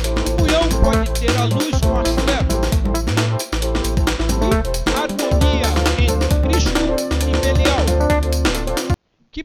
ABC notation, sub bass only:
X:1
M:4/4
L:1/16
Q:"Swing 16ths" 1/4=134
K:Am
V:1 name="Sub bass" clef=bass
A,,,2 A,,,3 A,,,3 A,,,3 A,,3 z A,,,- | A,,,2 A,,,3 A,,,3 A,,,3 A,,3 z A,,,- | A,,,2 A,,,3 A,,,3 E,,,3 G,,, z3 D,,- | D,,2 D,,3 D,,3 D,,3 D,,,3 z D,,- |
D,,2 D,,3 D,,3 D,,3 D,,,3 z D,, |]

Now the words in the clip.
que comunhão pode ter a luz com as trevas? Que harmonia entre Cristo e Belial? Que